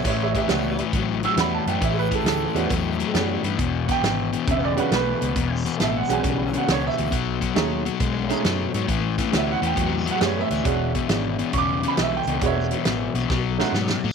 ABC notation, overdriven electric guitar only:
X:1
M:4/4
L:1/8
Q:"Swing" 1/4=136
K:Emix
V:1 name="Overdriven electric guitar" clef=bass
[A,,E,] [A,,E,] [A,,E,] [A,,E,] [A,,F,] [A,,F,] [A,,E,] [A,,E,] | [A,,E,] [A,,E,] [A,,E,] [A,,E,] [A,,F,] [A,,F,] [A,,E,] [A,,E,] | [E,,B,,] [E,,B,,] [E,,B,,] [E,,B,,] [E,,C,] [E,,C,] [E,,B,,] [E,,B,,] | [E,,B,,] [E,,B,,] [E,,B,,] [E,,B,,] [E,,C,] [E,,C,] [E,,B,,] [E,,B,,] |
[B,,F,] [B,,F,] [B,,F,] [B,,F,] [B,,G,] [B,,G,] [B,,F,] [B,,F,] | [A,,E,] [A,,E,] [A,,E,] [A,,E,] [A,,F,] [A,,F,] [A,,E,] [A,,E,] | [E,,B,,] [E,,B,,] [E,,B,,] [E,,B,,] [E,,C,] [E,,C,] [E,,B,,] [E,,B,,] | [E,,B,,] [E,,B,,] [E,,B,,] [E,,B,,] [B,,F,] [B,,G,] [B,,F,] [B,,F,] |]